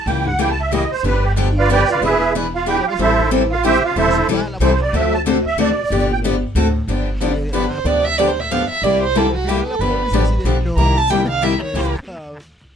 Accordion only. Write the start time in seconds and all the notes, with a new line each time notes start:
0.07 G5
0.26 F#5
0.39 G5
0.51 A5
0.61 E5
0.73 D#5
0.91 C5
1.06 B4
1.24 G4
1.58 F4 B4 D5 F5
1.72 G4 B4 D5 G5
1.90 F4 B4 D5 F5
2.04 E4 G#4 B4 E5
2.55 F4 F5
2.68 G4 G5
2.88 F4 F5
3.01 E4 A4 C5 E5
3.51 F4 F5
3.65 G4 C5 E5 G5
3.85 F4 F5
3.98 E4 A4 C5 E5
4.62 C5
4.82 D5
4.96 E5
5.14 A5
5.46 E5
5.60 D5
6.12 G5